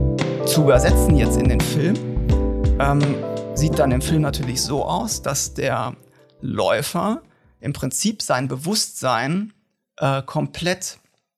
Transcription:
0.00 0.51 C3 medium
0.00 0.51 G3 medium
0.00 0.52 D4 medium
0.00 0.52 E4 medium
0.00 0.40 A4 soft
0.00 0.19 B4 medium
0.00 0.40 D5 medium
0.19 0.39 G4 medium
0.19 0.38 C5 medium
0.19 finger snap medium
0.19 snare medium
0.19 closed hi-hat medium
0.40 0.53 A4 medium
0.40 0.53 D5 medium
0.54 0.74 B4 soft
0.54 0.74 E5 medium
0.54 closed hi-hat soft
0.75 0.86 B1 medium
0.75 1.08 D5 medium
0.75 1.08 G5 medium
0.88 1.36 B1 medium
0.88 1.17 B2 medium
0.88 1.18 A3 medium
0.88 1.18 D4 medium
0.88 1.19 F#4 medium
0.88 kick medium
0.88 closed hi-hat medium
0.92 1.19 B4 loud
1.10 kick medium
1.22 2.02 B2 medium
1.22 2.03 A3 medium
1.22 2.03 D4 medium
1.22 2.04 F#4 medium
1.22 2.04 B4 medium
1.22 closed hi-hat medium
1.45 1.57 A1 medium
1.45 kick medium
1.60 finger snap medium
1.60 snare loud
1.60 closed hi-hat medium
1.95 closed hi-hat medium
2.16 2.27 G#1 loud
2.29 2.88 A1 loud
2.29 3.34 A2 medium
2.29 3.34 A3 medium
2.29 3.34 C4 medium
2.29 3.34 D4 medium
2.29 3.01 G4 medium
2.29 3.01 B4 medium
2.29 kick loud
2.29 closed hi-hat medium
2.64 kick medium
2.64 closed hi-hat medium
3.00 3.21 A4 medium
3.00 3.21 D5 medium
3.00 finger snap medium
3.00 snare loud
3.00 closed hi-hat medium
3.23 3.56 B4 medium
3.23 3.56 E5 medium
3.37 closed hi-hat soft
3.57 3.68 A1 medium
3.57 3.72 G4 medium
3.57 3.73 C5 medium
3.71 4.18 D2 medium
3.71 4.00 D3 medium
3.71 4.00 A3 medium
3.71 4.01 E4 medium
3.71 4.01 F4 medium
3.71 4.02 G4 medium
3.71 4.02 C5 medium
3.71 closed hi-hat medium
3.92 kick medium
4.07 4.86 D3 medium
4.07 4.86 A3 medium
4.07 4.86 E4 medium
4.07 4.87 F4 medium
4.07 4.87 G4 medium
4.07 4.43 B4 medium
4.07 closed hi-hat medium
4.27 4.43 D2 medium
4.27 kick medium
4.42 4.71 C2 medium
4.42 4.63 E5 soft
4.42 4.62 A5 medium
4.42 finger snap medium
4.42 snare loud
4.42 closed hi-hat medium
4.64 4.77 D5 medium
4.64 4.77 G5 medium
4.77 5.06 B1 medium
4.77 4.97 C5 medium
4.77 4.97 F5 medium
4.77 closed hi-hat medium
4.99 5.32 A4 soft
4.99 5.32 D5 medium
5.11 5.71 C2 medium
5.11 6.16 C3 medium
5.11 6.16 G3 medium
5.11 6.16 D4 medium
5.11 5.83 E4 medium
5.11 5.83 B4 medium
5.11 kick loud
5.11 closed hi-hat medium
5.46 kick medium
5.46 closed hi-hat medium
5.82 6.17 G4 medium
5.82 6.17 C5 medium
5.82 finger snap medium
5.82 snare medium
5.82 closed hi-hat medium
6.19 6.39 A4 medium
6.19 6.38 D5 medium
6.19 closed hi-hat soft
6.39 6.51 B1 medium
6.39 6.73 E4 medium
6.39 6.55 B4 medium
6.52 7.00 B1 loud
6.52 6.82 B2 medium
6.52 6.83 A3 medium
6.52 6.83 D4 medium
6.52 6.84 F#4 medium
6.52 6.84 B4 loud
6.52 kick medium
6.52 closed hi-hat medium
6.74 kick medium
6.87 7.67 B2 medium
6.87 7.68 A3 medium
6.87 7.68 D4 medium
6.87 7.68 F#4 medium
6.87 7.69 B4 medium
6.87 7.21 D5 medium
6.87 snare soft
6.87 closed hi-hat medium
7.10 7.21 A1 medium
7.10 kick medium
7.25 7.44 F#5 medium
7.25 finger snap medium
7.25 snare loud
7.25 closed hi-hat medium
7.44 7.91 B5 medium
7.44 kick medium
7.60 closed hi-hat medium
7.80 7.92 A#1 medium

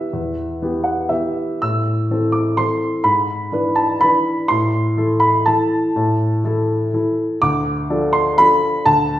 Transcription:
0.00 0.60 E5 medium
0.13 0.59 E2 soft
0.62 1.07 E3 soft
0.62 1.07 B3 soft
0.62 1.07 G4 soft
0.84 1.09 F#5 medium
1.09 1.58 E3 soft
1.09 1.58 B3 soft
1.09 1.59 G4 soft
1.09 1.62 E5 medium
1.62 2.09 A2 medium
1.62 2.34 E6 medium
2.11 2.55 E3 soft
2.11 2.55 C4 soft
2.11 2.55 A4 soft
2.32 2.58 D6 medium
2.57 3.02 E3 soft
2.57 3.02 C4 soft
2.57 3.02 A4 soft
2.57 3.05 C6 medium
3.04 3.51 G#2 medium
3.04 3.76 B5 medium
3.52 3.98 E3 soft
3.52 3.98 D4 soft
3.52 3.98 B4 soft
3.76 4.01 A5 medium
4.01 4.46 E3 soft
4.01 4.46 D4 soft
4.01 4.46 B4 soft
4.01 4.49 B5 medium
4.48 4.95 A2 medium
4.48 5.20 C6 medium
4.97 5.42 E3 soft
4.97 5.42 E4 medium
4.97 5.43 A4 medium
5.20 5.45 B5 medium
5.46 5.91 E3 soft
5.46 5.92 E4 soft
5.46 5.92 A4 soft
5.46 6.43 A5 medium
5.96 6.42 A2 medium
6.44 6.90 E3 soft
6.44 6.90 E4 medium
6.44 6.91 A4 medium
6.93 7.38 E3 soft
6.93 7.38 E4 soft
6.93 7.38 A4 soft
7.42 7.88 D2 medium
7.42 8.13 D6 medium
7.90 8.35 F3 medium
7.90 8.35 D4 soft
7.90 8.35 A4 medium
8.13 8.38 C6 medium
8.38 8.83 F3 soft
8.38 8.84 D4 soft
8.38 8.84 A4 medium
8.38 8.87 B5 loud
8.86 9.20 D2 medium
8.86 9.20 A5 medium

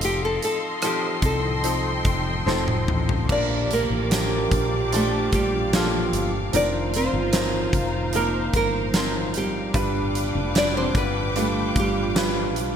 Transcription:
0.00 0.38 F1 medium
0.00 0.76 F3 medium
0.00 0.77 C4 medium
0.00 0.77 D#4 medium
0.00 0.77 A4 medium
0.00 3.26 A4 medium
0.00 3.26 D#5 medium
0.00 1.19 F5 medium
0.00 3.26 C6 medium
0.00 closed hi-hat medium
0.05 0.22 G4 medium
0.25 0.42 A4 medium
0.43 0.84 A4 medium
0.43 closed hi-hat medium
0.82 1.60 F3 medium
0.82 1.60 C4 medium
0.82 1.60 D#4 medium
0.82 1.22 G4 medium
0.82 1.61 A4 medium
0.82 cross-stick loud
0.82 closed hi-hat medium
1.22 2.01 C2 medium
1.22 2.86 A4 medium
1.22 3.27 G5 medium
1.22 kick medium
1.22 closed hi-hat medium
1.64 2.43 F3 medium
1.64 2.43 C4 medium
1.64 2.43 D#4 medium
1.64 2.43 A4 medium
1.64 closed hi-hat medium
2.05 2.44 F1 medium
2.05 kick medium
2.05 closed hi-hat medium
2.46 2.85 F1 medium
2.46 3.25 F3 medium
2.46 3.25 C4 medium
2.46 3.26 D#4 medium
2.46 3.26 A4 medium
2.46 snare soft
2.68 high tom medium
2.88 3.26 A1 medium
2.88 mid tom medium
3.09 floor tom medium
3.29 3.87 A#1 medium
3.29 4.48 D3 soft
3.29 4.07 F3 medium
3.29 4.07 A#3 medium
3.29 4.08 D4 medium
3.29 3.69 D4 medium
3.29 6.50 F4 medium
3.29 6.49 G4 loud
3.29 4.08 A#4 medium
3.29 6.50 D5 medium
3.29 3.69 D5 loud
3.29 12.76 F5 medium
3.29 6.50 D6 medium
3.29 kick loud
3.29 crash medium
3.71 4.90 A#3 medium
3.71 4.95 A#4 loud
3.71 closed hi-hat medium
3.90 4.48 A1 medium
4.11 4.88 F3 medium
4.11 4.88 A#3 medium
4.11 4.88 D4 medium
4.11 4.89 A#4 medium
4.11 snare loud
4.11 closed hi-hat loud
4.51 5.28 A#1 medium
4.51 kick medium
4.51 closed hi-hat medium
4.92 5.69 A#2 medium
4.92 5.69 F3 medium
4.92 5.31 A3 medium
4.92 5.69 D4 medium
4.92 5.34 A4 medium
4.92 5.70 D5 medium
4.92 closed hi-hat medium
5.33 6.09 A#1 medium
5.33 5.71 G3 medium
5.33 5.75 G4 medium
5.33 kick medium
5.33 closed hi-hat medium
5.73 6.49 F3 medium
5.73 6.31 F3 medium
5.73 6.50 A#3 medium
5.73 6.50 D4 medium
5.73 6.30 F4 medium
5.73 6.50 A4 medium
5.73 snare loud
5.73 closed hi-hat medium
6.13 6.50 G1 medium
6.13 closed hi-hat medium
6.53 7.09 F1 loud
6.53 7.30 D#3 medium
6.53 7.29 F3 medium
6.53 7.29 C4 medium
6.53 6.92 D4 medium
6.53 9.44 F4 loud
6.53 7.30 A#4 medium
6.53 9.71 C5 medium
6.53 6.92 D5 medium
6.53 9.71 A#5 medium
6.53 closed hi-hat medium
6.94 8.11 C4 medium
6.94 8.16 C5 medium
6.94 closed hi-hat medium
7.13 7.69 G1 medium
7.32 8.09 F3 medium
7.32 8.10 C4 medium
7.32 8.10 D#4 medium
7.32 8.10 A#4 medium
7.32 snare loud
7.32 closed hi-hat medium
7.73 8.50 F1 medium
7.73 kick medium
7.73 closed hi-hat medium
8.12 8.89 F3 medium
8.12 8.52 A#3 medium
8.12 8.90 C4 medium
8.12 8.90 D#4 medium
8.12 8.90 A#4 medium
8.12 8.55 A#4 medium
8.12 closed hi-hat medium
8.54 9.70 G1 medium
8.54 8.92 A#3 medium
8.54 8.96 A#4 medium
8.54 kick medium
8.54 closed hi-hat medium
8.93 9.70 F3 medium
8.93 9.70 C4 medium
8.93 9.32 C4 medium
8.93 9.70 D#4 medium
8.93 9.71 A#4 medium
8.93 9.36 C5 medium
8.93 snare loud
8.93 closed hi-hat medium
9.34 10.52 G3 medium
9.34 10.60 G4 medium
9.34 closed hi-hat medium
9.73 10.31 G1 loud
9.73 10.91 G2 medium
9.73 10.50 G3 medium
9.73 10.51 D4 medium
9.73 11.31 D4 loud
9.73 10.51 F4 medium
9.73 12.76 B4 medium
9.73 10.51 B4 loud
9.73 12.76 G5 medium
9.73 12.76 D6 medium
9.73 kick loud
9.73 closed hi-hat medium
10.15 closed hi-hat medium
10.35 10.91 F1 medium
10.55 11.31 G3 medium
10.55 11.32 D4 medium
10.55 10.75 D4 medium
10.55 11.32 F4 medium
10.55 11.32 B4 medium
10.55 10.77 D5 loud
10.55 snare loud
10.55 closed hi-hat loud
10.77 10.95 C4 medium
10.77 10.97 C5 loud
10.95 11.72 G1 medium
10.95 11.34 B3 medium
10.95 11.38 B4 medium
10.95 kick loud
10.95 closed hi-hat medium
11.35 12.12 G3 medium
11.35 11.74 A3 medium
11.35 12.12 D4 medium
11.35 12.76 F4 loud
11.35 12.12 F4 medium
11.35 11.74 A4 medium
11.35 12.12 B4 medium
11.35 closed hi-hat medium
11.76 12.56 G1 medium
11.76 12.54 G3 medium
11.76 12.54 G4 medium
11.76 kick medium
11.76 closed hi-hat medium
12.15 12.76 G3 medium
12.15 12.76 D4 medium
12.15 12.76 F4 medium
12.15 12.76 B4 medium
12.15 snare loud
12.15 closed hi-hat medium
12.56 12.76 B1 medium
12.56 closed hi-hat medium

